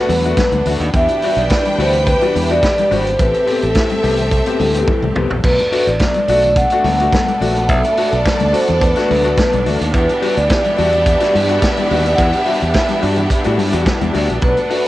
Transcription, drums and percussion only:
0.09 open hi-hat, high conga
0.24 closed hi-hat
0.37 kick, snare, closed hi-hat, muted conga, high conga
0.52 closed hi-hat, high conga
0.66 open hi-hat, low conga
0.81 closed hi-hat
0.94 kick, closed hi-hat, muted conga
1.08 closed hi-hat
1.22 open hi-hat
1.38 closed hi-hat
1.50 kick, snare, closed hi-hat
1.65 closed hi-hat, high conga
1.79 open hi-hat
1.93 closed hi-hat, low conga
2.07 kick, closed hi-hat
2.21 closed hi-hat, muted conga
2.34 open hi-hat, high conga
2.49 closed hi-hat
2.63 kick, snare, closed hi-hat, high conga
2.78 closed hi-hat, high conga
2.92 open hi-hat, low conga
3.07 closed hi-hat
3.19 kick, closed hi-hat, muted conga
3.34 closed hi-hat
3.47 open hi-hat
3.62 closed hi-hat
3.75 kick, snare, closed hi-hat, muted conga
3.90 closed hi-hat, high conga
4.04 open hi-hat
4.17 closed hi-hat, low conga
4.31 kick, closed hi-hat, muted conga
4.46 closed hi-hat, muted conga
4.60 open hi-hat, high conga
4.74 closed hi-hat
4.88 kick, high tom, high conga
5.04 muted conga, high conga, low conga
5.16 mid tom, low conga
5.30 floor tom
5.44 kick, crash, muted conga
5.59 closed hi-hat, muted conga
5.72 open hi-hat
5.87 closed hi-hat
5.99 kick, snare, closed hi-hat, muted conga
6.14 closed hi-hat, high conga
6.28 open hi-hat
6.42 closed hi-hat, low conga
6.56 kick, closed hi-hat, muted conga
6.70 closed hi-hat
6.84 open hi-hat, high conga
7.00 closed hi-hat
7.12 kick, snare, closed hi-hat, muted conga, high conga
7.28 closed hi-hat, high conga
7.41 open hi-hat, low conga
7.57 closed hi-hat
7.69 kick, closed hi-hat, muted conga
7.84 closed hi-hat, muted conga
7.97 open hi-hat
8.12 closed hi-hat
8.25 kick, snare, closed hi-hat
8.40 closed hi-hat, muted conga, high conga
8.54 open hi-hat
8.67 closed hi-hat, low conga
8.81 kick, closed hi-hat
8.95 snare, closed hi-hat
9.09 open hi-hat, high conga
9.25 closed hi-hat
9.37 kick, snare, closed hi-hat, muted conga, high conga
9.53 closed hi-hat, muted conga, high conga
9.65 open hi-hat, low conga
9.81 closed hi-hat
9.94 kick, closed hi-hat
10.09 closed hi-hat, muted conga
10.22 open hi-hat
10.37 closed hi-hat
10.50 kick, snare, closed hi-hat, muted conga
10.64 closed hi-hat, high conga
10.78 open hi-hat
10.92 closed hi-hat, low conga
11.06 kick, closed hi-hat, muted conga
11.20 snare, closed hi-hat, muted conga
11.34 open hi-hat, high conga
11.49 closed hi-hat
11.62 kick, snare, closed hi-hat, high conga
11.77 closed hi-hat, muted conga, high conga
11.91 open hi-hat, low conga
12.06 closed hi-hat
12.18 kick, closed hi-hat
12.33 closed hi-hat, muted conga
12.46 open hi-hat
12.61 closed hi-hat
12.74 kick, snare, closed hi-hat, muted conga
12.88 closed hi-hat, high conga
13.02 open hi-hat
13.16 closed hi-hat, low conga
13.30 kick, closed hi-hat
13.44 closed hi-hat, muted conga
13.58 open hi-hat, high conga
13.73 closed hi-hat
13.86 kick, snare, closed hi-hat, high conga
14.01 closed hi-hat, muted conga, high conga
14.14 open hi-hat, low conga
14.29 closed hi-hat
14.41 kick, closed hi-hat
14.57 closed hi-hat, muted conga
14.70 open hi-hat

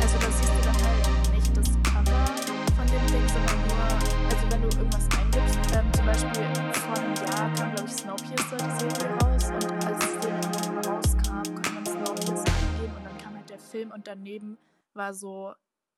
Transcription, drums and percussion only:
0.02 closed hi-hat
0.22 clap, closed hi-hat
0.43 closed hi-hat
0.63 closed hi-hat
0.74 closed hi-hat
0.79 closed hi-hat
0.84 closed hi-hat
1.04 closed hi-hat
1.24 closed hi-hat
1.45 closed hi-hat
1.65 closed hi-hat
1.86 clap, closed hi-hat
2.06 closed hi-hat
2.27 closed hi-hat
2.37 closed hi-hat
2.42 closed hi-hat
2.47 closed hi-hat
2.67 kick, closed hi-hat
2.88 closed hi-hat
3.08 closed hi-hat
3.29 closed hi-hat
3.49 clap, closed hi-hat
3.69 closed hi-hat
3.90 closed hi-hat
4.01 closed hi-hat
4.05 closed hi-hat
4.10 closed hi-hat
4.31 closed hi-hat
4.51 closed hi-hat
4.71 closed hi-hat
4.92 closed hi-hat
5.12 clap, closed hi-hat
5.33 closed hi-hat
5.53 closed hi-hat
5.64 closed hi-hat
5.68 closed hi-hat
5.73 kick, closed hi-hat
5.94 kick, closed hi-hat
6.14 closed hi-hat
6.34 closed hi-hat
6.55 closed hi-hat
6.75 clap, closed hi-hat
6.96 closed hi-hat
7.16 closed hi-hat
7.27 closed hi-hat
7.32 closed hi-hat
7.37 closed hi-hat
7.57 closed hi-hat
7.77 closed hi-hat
7.98 closed hi-hat
8.18 closed hi-hat
8.39 clap, closed hi-hat
8.59 closed hi-hat
8.79 closed hi-hat
8.90 closed hi-hat
8.95 closed hi-hat
9.00 closed hi-hat
9.20 kick, closed hi-hat
9.41 closed hi-hat
9.61 closed hi-hat
9.81 closed hi-hat
10.02 clap, closed hi-hat
10.22 closed hi-hat
10.43 closed hi-hat
10.53 closed hi-hat
10.58 closed hi-hat
10.63 closed hi-hat
10.83 closed hi-hat
11.04 kick, closed hi-hat
11.24 closed hi-hat
11.45 closed hi-hat
11.65 clap, closed hi-hat
11.86 closed hi-hat
12.06 closed hi-hat
12.17 closed hi-hat
12.22 closed hi-hat
12.26 closed hi-hat
12.47 snare, clap, floor tom

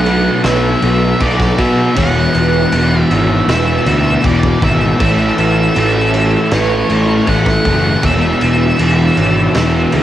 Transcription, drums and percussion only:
0.06 crash
0.44 snare, crash
0.82 crash
1.20 kick, crash
1.40 kick, snare
1.58 kick, crash
1.96 kick, crash
2.34 crash
2.72 crash
3.11 crash
3.49 snare, crash
3.86 crash
4.24 kick, crash
4.43 kick
4.62 kick, crash
5.00 kick, crash
5.38 crash
5.76 crash
6.14 crash
6.51 snare, crash
6.90 crash
7.27 kick, crash
7.46 kick, snare
7.65 kick, crash
8.03 kick, crash
8.41 crash
8.79 crash
9.17 crash
9.54 snare, crash
9.92 crash

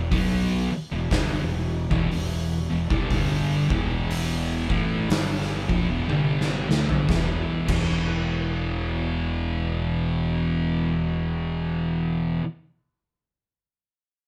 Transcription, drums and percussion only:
0.12 kick, open hi-hat
1.11 kick, snare, open hi-hat
1.91 kick
2.11 open hi-hat
2.90 kick
3.11 kick, open hi-hat
3.70 kick
4.11 open hi-hat
4.70 kick
5.10 snare, open hi-hat
5.41 snare
5.69 kick
6.10 high tom
6.41 snare
6.71 snare
6.89 floor tom
7.09 kick, snare
7.68 kick, crash

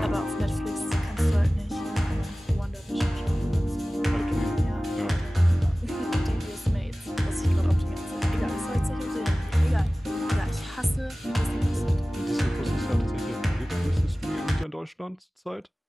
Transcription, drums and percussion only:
0.02 closed hi-hat, shaker
0.14 open hi-hat, shaker
0.29 shaker
0.40 kick, closed hi-hat, shaker
0.66 open hi-hat, shaker
0.80 closed hi-hat, shaker
0.92 kick, clap, closed hi-hat, shaker
1.07 shaker
1.17 clap, open hi-hat, shaker
1.32 closed hi-hat, shaker
1.45 kick, closed hi-hat, shaker
1.59 shaker
1.71 open hi-hat, shaker
1.85 shaker
1.96 kick, clap, closed hi-hat, shaker
2.10 closed hi-hat, shaker
2.23 open hi-hat, shaker
2.37 shaker
2.49 kick, closed hi-hat, shaker
2.62 closed hi-hat
2.75 open hi-hat, shaker
2.89 closed hi-hat, shaker
3.01 kick, clap, closed hi-hat, shaker
3.15 closed hi-hat, shaker
3.27 kick, open hi-hat, shaker
3.41 closed hi-hat, shaker
3.53 kick, closed hi-hat, shaker
3.67 open hi-hat, shaker
3.79 open hi-hat, shaker
3.94 closed hi-hat, shaker
4.05 kick, clap, closed hi-hat, shaker
4.19 closed hi-hat, shaker
4.32 open hi-hat, shaker
4.46 closed hi-hat, shaker
4.58 kick, closed hi-hat, shaker
4.84 open hi-hat, ride, shaker
4.99 closed hi-hat, shaker
5.10 kick, clap, closed hi-hat, shaker
5.25 shaker
5.35 clap, open hi-hat, ride, shaker
5.49 closed hi-hat, shaker
5.62 kick, closed hi-hat, shaker
5.76 shaker
5.88 open hi-hat, ride, shaker
6.03 shaker
6.13 kick, clap, closed hi-hat, shaker
6.28 closed hi-hat, shaker
6.40 open hi-hat, ride, shaker
6.54 shaker
6.66 kick, closed hi-hat, shaker
6.93 open hi-hat, ride, shaker
7.07 closed hi-hat, shaker
7.18 kick, clap, closed hi-hat, shaker
7.33 shaker
7.44 kick, open hi-hat, ride, shaker
7.58 closed hi-hat, shaker
7.70 kick, closed hi-hat, shaker
7.86 shaker
7.96 open hi-hat, ride, shaker
8.12 shaker
8.23 kick, clap, closed hi-hat, shaker
8.37 closed hi-hat, shaker
8.48 open hi-hat, ride, shaker
8.63 shaker
8.74 kick, closed hi-hat, shaker
9.01 open hi-hat, ride, shaker
9.15 closed hi-hat, shaker
9.27 kick, clap, closed hi-hat, shaker
9.42 shaker
9.53 clap, open hi-hat, ride, shaker
9.68 closed hi-hat, shaker
9.79 kick, closed hi-hat, shaker
9.93 shaker
10.05 open hi-hat, ride, shaker
10.19 shaker
10.30 kick, clap, closed hi-hat, shaker
10.45 closed hi-hat, shaker
10.57 open hi-hat, ride, shaker
10.72 shaker
10.83 kick, closed hi-hat, shaker
11.10 open hi-hat, ride, shaker
11.24 closed hi-hat, shaker
11.36 kick, clap, closed hi-hat, shaker
11.50 shaker
11.62 kick, open hi-hat, ride, shaker
11.76 closed hi-hat, shaker
11.88 kick, closed hi-hat, shaker
12.03 shaker
12.13 open hi-hat, ride, shaker
12.28 shaker
12.40 kick, clap, shaker
12.55 closed hi-hat, shaker
12.66 open hi-hat, ride, shaker
12.80 shaker
12.93 kick, closed hi-hat, shaker
13.18 open hi-hat, ride, shaker
13.32 closed hi-hat, shaker
13.44 kick, clap, closed hi-hat, shaker
13.60 shaker
13.70 clap, open hi-hat, ride, shaker
13.84 closed hi-hat, shaker
13.97 kick, closed hi-hat, shaker
14.11 shaker
14.23 open hi-hat, ride, shaker
14.37 shaker
14.49 kick, clap, closed hi-hat, shaker

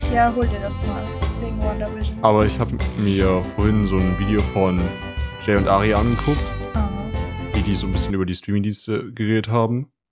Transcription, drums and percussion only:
0.02 kick, closed hi-hat, cabasa
0.27 closed hi-hat, cabasa
0.42 kick, closed hi-hat, cabasa
0.66 closed hi-hat, cabasa
0.81 kick, closed hi-hat, cabasa
1.06 closed hi-hat, cabasa
1.21 kick, cross-stick, closed hi-hat, cabasa
1.46 closed hi-hat, cabasa
1.61 kick, open hi-hat, cabasa
1.85 closed hi-hat, cabasa
2.01 kick, closed hi-hat, cabasa
2.24 closed hi-hat, cabasa
2.40 kick, closed hi-hat, cabasa
2.65 closed hi-hat, cabasa
2.79 kick, cross-stick, closed hi-hat, cabasa, long guiro
3.04 closed hi-hat, cabasa
3.19 kick, open hi-hat, cabasa
3.44 closed hi-hat, cabasa
3.59 kick, closed hi-hat, cabasa
3.83 closed hi-hat, cabasa
3.98 kick, closed hi-hat, cabasa
4.22 closed hi-hat, cabasa
4.37 kick, cross-stick, closed hi-hat, cabasa
4.62 closed hi-hat, cabasa
4.77 kick, open hi-hat, cabasa
5.01 closed hi-hat, cabasa
5.16 kick, closed hi-hat, cabasa
5.41 closed hi-hat, cabasa
5.56 kick, closed hi-hat, cabasa
5.80 closed hi-hat, cabasa
5.95 kick, cross-stick, closed hi-hat, cabasa, long guiro
6.20 closed hi-hat, cabasa
6.35 kick, closed hi-hat, cabasa
6.59 closed hi-hat, cabasa
6.74 kick, closed hi-hat, cabasa
6.98 closed hi-hat, cabasa
7.14 kick, closed hi-hat, cabasa
7.38 closed hi-hat, cabasa
7.53 kick, cross-stick, closed hi-hat, cabasa
7.78 closed hi-hat, cabasa
7.93 kick, open hi-hat, cabasa

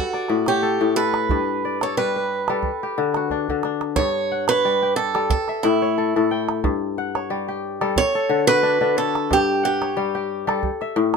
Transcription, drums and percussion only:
0.13 calabash click
0.28 calabash click
0.46 calabash click
1.14 calabash click
1.29 calabash thump
1.81 calabash click
2.48 calabash click
2.63 calabash thump
3.14 calabash click
3.30 calabash thump
3.49 calabash thump
3.63 calabash click
3.81 calabash click
3.96 calabash thump, calabash click
4.48 calabash click
5.15 calabash click
5.30 calabash thump
5.48 calabash click
5.63 calabash click
6.49 calabash click
6.64 calabash thump, calabash click
7.15 calabash click
7.81 calabash click
7.96 calabash thump
8.15 calabash click
8.30 calabash click
8.48 calabash click
9.15 calabash click
9.31 calabash thump, calabash click
9.82 calabash click
10.49 calabash click
10.63 calabash thump
10.81 calabash click
10.96 calabash click

